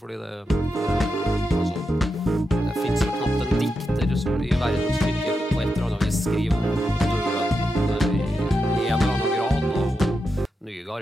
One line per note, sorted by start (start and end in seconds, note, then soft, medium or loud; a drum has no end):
0.50 0.67 F1 medium
0.50 0.66 D#4 medium
0.50 2.22 F4 medium
0.50 0.62 G#4 medium
0.50 0.61 A#4 medium
0.50 2.22 F5 loud
0.50 kick loud
0.50 closed hi-hat medium
0.50 muted conga soft
0.63 muted clean electric guitar stroke soft
0.75 0.87 D#4 medium
0.75 0.87 G#4 medium
0.75 0.88 A#4 medium
0.75 open hi-hat medium
0.75 muted conga soft
0.88 0.97 F1 medium
0.88 0.99 D#4 soft
0.88 1.00 G#4 soft
0.88 1.00 C5 soft
0.88 closed hi-hat soft
1.00 kick loud
1.00 snare loud
1.00 clap medium
1.00 closed hi-hat medium
1.00 high conga medium
1.13 1.24 D#4 medium
1.13 1.24 G#4 medium
1.13 1.25 A#4 medium
1.25 1.43 G#1 medium
1.25 1.37 D#4 medium
1.25 1.38 G#4 medium
1.25 1.37 A#4 medium
1.25 open hi-hat medium
1.38 muted clean electric guitar stroke medium
1.38 closed hi-hat soft
1.50 1.68 F2 medium
1.50 1.66 D#4 medium
1.50 1.63 G#4 medium
1.50 1.63 A#4 medium
1.50 kick medium
1.50 closed hi-hat medium
1.50 muted conga soft
1.64 muted clean electric guitar stroke soft
1.75 muted clean electric guitar stroke soft
1.75 open hi-hat medium
1.75 muted conga soft
1.75 low conga medium
1.88 1.97 D#2 medium
1.88 2.00 D#4 soft
1.88 2.01 G#4 medium
1.88 2.01 A#4 medium
1.88 closed hi-hat soft
2.01 muted clean electric guitar stroke soft
2.01 kick loud
2.01 snare medium
2.01 clap medium
2.01 closed hi-hat medium
2.01 high conga medium
2.14 muted clean electric guitar stroke soft
2.14 high conga medium
2.26 2.43 A1 medium
2.26 2.42 D#4 medium
2.26 2.38 G#4 medium
2.26 2.38 A#4 medium
2.26 open hi-hat medium
2.38 muted clean electric guitar stroke medium
2.38 closed hi-hat soft
2.50 2.68 A#1 loud
2.50 2.66 D4 medium
2.50 4.23 G#4 medium
2.50 2.62 G#4 medium
2.50 2.61 C5 medium
2.50 4.22 G#5 loud
2.50 kick loud
2.50 closed hi-hat medium
2.50 muted conga soft
2.63 muted clean electric guitar stroke soft
2.76 2.88 D4 medium
2.76 2.87 G#4 medium
2.76 2.87 C5 medium
2.76 open hi-hat medium
2.88 2.97 A#1 medium
2.88 2.99 D4 soft
2.88 2.99 G#4 medium
2.88 3.00 D5 medium
2.88 closed hi-hat soft
3.01 kick loud
3.01 snare loud
3.01 clap medium
3.01 closed hi-hat medium
3.01 high conga medium
3.13 3.25 D4 medium
3.13 3.25 G#4 medium
3.13 3.25 C5 medium
3.26 3.43 C2 medium
3.26 3.38 D4 medium
3.26 3.38 G#4 medium
3.26 3.38 C5 medium
3.26 open hi-hat medium
3.39 muted clean electric guitar stroke soft
3.39 closed hi-hat soft
3.51 3.68 A#2 medium
3.51 3.67 D4 medium
3.51 3.63 G#4 medium
3.51 3.62 C5 medium
3.51 kick medium
3.51 snare soft
3.51 muted conga soft
3.51 low conga medium
3.63 muted clean electric guitar stroke soft
3.63 snare soft
3.76 muted clean electric guitar stroke soft
3.76 muted conga soft
3.76 low conga medium
3.89 3.97 A#1 medium
3.89 4.00 D4 soft
3.89 4.00 G#4 soft
3.89 4.01 C5 medium
3.89 high tom medium
4.01 4.18 C2 medium
4.01 muted clean electric guitar stroke soft
4.01 kick loud
4.01 mid tom medium
4.01 high conga medium
4.14 muted clean electric guitar stroke soft
4.14 high conga medium
4.26 4.43 E1 medium
4.26 4.41 D4 medium
4.26 4.38 G#4 medium
4.26 4.38 C5 medium
4.26 floor tom medium
4.39 muted clean electric guitar stroke soft
4.39 floor tom medium
4.51 4.77 F1 loud
4.51 6.22 D#4 loud
4.51 6.22 D#5 loud
4.51 muted clean electric guitar stroke soft
4.51 kick loud
4.51 crash medium
4.51 muted conga medium
4.65 4.76 D#4 medium
4.65 4.76 G#4 medium
4.65 4.77 A#4 medium
4.76 4.89 D#4 medium
4.76 4.89 G#4 medium
4.76 4.88 A#4 medium
4.76 open hi-hat medium
4.76 muted conga soft
4.89 4.97 C2 medium
4.89 muted clean electric guitar stroke soft
4.89 closed hi-hat soft
5.01 5.18 A#1 medium
5.01 muted clean electric guitar stroke soft
5.01 kick loud
5.01 snare loud
5.01 clap loud
5.01 clap medium
5.01 closed hi-hat medium
5.01 high conga medium
5.15 muted clean electric guitar stroke soft
5.26 5.39 D#4 medium
5.26 5.39 G#4 medium
5.26 5.38 A#4 medium
5.26 open hi-hat medium
5.39 5.50 D#4 soft
5.39 5.51 G#4 soft
5.39 5.51 A#4 medium
5.39 closed hi-hat soft
5.51 5.68 C2 medium
5.51 muted clean electric guitar stroke soft
5.51 kick loud
5.51 closed hi-hat medium
5.51 muted conga soft
5.64 5.74 D#4 medium
5.64 5.75 G#4 medium
5.64 5.75 A#4 medium
5.76 5.93 A#1 medium
5.76 muted clean electric guitar stroke soft
5.76 open hi-hat medium
5.76 muted conga medium
5.88 muted clean electric guitar stroke soft
5.88 closed hi-hat soft
6.01 6.18 G#1 medium
6.01 muted clean electric guitar stroke soft
6.01 kick loud
6.01 snare loud
6.01 clap loud
6.01 clap medium
6.01 closed hi-hat medium
6.01 high conga medium
6.14 muted clean electric guitar stroke soft
6.14 high conga medium
6.26 6.51 A1 medium
6.26 6.41 D#4 medium
6.26 6.38 G#4 medium
6.26 6.37 A#4 medium
6.26 open hi-hat medium
6.38 muted clean electric guitar stroke soft
6.38 closed hi-hat soft
6.50 6.77 A#1 loud
6.50 8.09 F4 loud
6.50 8.09 F5 loud
6.50 muted clean electric guitar stroke soft
6.50 kick loud
6.50 closed hi-hat medium
6.50 muted conga soft
6.63 6.75 D4 medium
6.63 6.76 G#4 medium
6.63 6.76 C5 medium
6.75 6.88 D4 medium
6.75 6.88 G#4 medium
6.75 6.88 C5 medium
6.75 open hi-hat medium
6.75 muted conga soft
6.88 6.97 G#1 medium
6.88 muted clean electric guitar stroke soft
6.88 closed hi-hat soft
7.01 7.18 G#1 medium
7.01 muted clean electric guitar stroke soft
7.01 kick loud
7.01 snare loud
7.01 clap medium
7.01 closed hi-hat medium
7.01 high conga medium
7.14 muted clean electric guitar stroke soft
7.26 7.39 D4 medium
7.26 7.39 G#4 medium
7.26 7.38 C5 medium
7.26 open hi-hat medium
7.39 7.50 D4 medium
7.39 7.51 G#4 medium
7.39 7.51 C5 medium
7.39 closed hi-hat soft
7.51 7.68 A#1 medium
7.51 muted clean electric guitar stroke soft
7.51 kick loud
7.51 closed hi-hat medium
7.51 muted conga soft
7.51 low conga medium
7.63 muted clean electric guitar stroke soft
7.75 7.93 G#1 medium
7.75 7.88 D4 medium
7.75 7.87 G#4 medium
7.75 7.87 C5 medium
7.75 open hi-hat medium
7.75 muted conga soft
7.88 7.99 D4 medium
7.88 8.00 G#4 medium
7.88 8.00 C5 medium
7.88 closed hi-hat soft
8.00 8.16 D4 medium
8.00 8.13 G#4 medium
8.00 8.12 C5 medium
8.00 kick loud
8.00 snare loud
8.00 clap loud
8.00 clap medium
8.00 closed hi-hat medium
8.00 high conga medium
8.13 8.22 C2 medium
8.13 8.26 C4 medium
8.13 muted clean electric guitar stroke soft
8.13 high conga medium
8.18 8.26 C5 medium
8.25 8.35 G#1 medium
8.25 8.34 D4 medium
8.25 8.34 D5 medium
8.25 muted clean electric guitar stroke soft
8.25 snare soft
8.25 open hi-hat medium
8.34 8.42 D#4 medium
8.34 8.43 D#5 medium
8.38 8.47 A1 medium
8.38 8.50 D4 medium
8.38 8.51 G#4 medium
8.38 8.50 C5 medium
8.38 8.51 F5 medium
8.38 closed hi-hat soft
8.43 8.51 F4 medium
8.51 8.76 A#1 medium
8.51 10.22 G4 loud
8.51 10.22 G5 loud
8.51 muted clean electric guitar stroke soft
8.51 kick loud
8.51 closed hi-hat medium
8.51 muted conga medium
8.63 8.75 F4 medium
8.63 8.76 G4 medium
8.63 8.76 C5 medium
8.76 8.88 F4 medium
8.76 8.88 G4 medium
8.76 8.87 C5 medium
8.76 open hi-hat medium
8.88 8.97 D#2 medium
8.88 muted clean electric guitar stroke soft
8.88 closed hi-hat soft
9.00 9.18 C2 medium
9.00 muted clean electric guitar stroke soft
9.00 kick loud
9.00 snare loud
9.00 clap medium
9.00 closed hi-hat medium
9.00 high conga medium
9.12 muted clean electric guitar stroke soft
9.24 9.36 F4 medium
9.24 9.36 G4 medium
9.24 9.35 C5 medium
9.24 open hi-hat medium
9.37 9.49 F4 medium
9.37 9.49 G4 medium
9.37 9.49 C5 medium
9.37 closed hi-hat soft
9.50 9.68 D#2 medium
9.50 muted clean electric guitar stroke soft
9.50 kick medium
9.50 closed hi-hat medium
9.50 muted conga soft
9.62 9.73 F4 medium
9.62 9.74 G4 medium
9.62 9.74 C5 medium
9.74 9.93 C2 medium
9.74 9.87 F4 medium
9.74 9.87 G4 medium
9.74 9.86 C5 medium
9.74 open hi-hat medium
9.74 muted conga medium
9.87 muted clean electric guitar stroke soft
9.87 closed hi-hat soft
10.00 10.18 A#1 medium
10.00 10.16 F4 medium
10.00 10.12 G4 medium
10.00 10.11 C5 medium
10.00 kick loud
10.00 snare loud
10.00 clap loud
10.00 clap medium
10.00 closed hi-hat medium
10.00 high conga medium
10.13 muted clean electric guitar stroke medium
10.13 high conga medium
10.25 10.43 G1 medium
10.25 muted clean electric guitar stroke soft
10.25 open hi-hat medium
10.37 10.45 F4 medium
10.37 10.45 G4 medium
10.37 10.45 C5 medium
10.37 closed hi-hat soft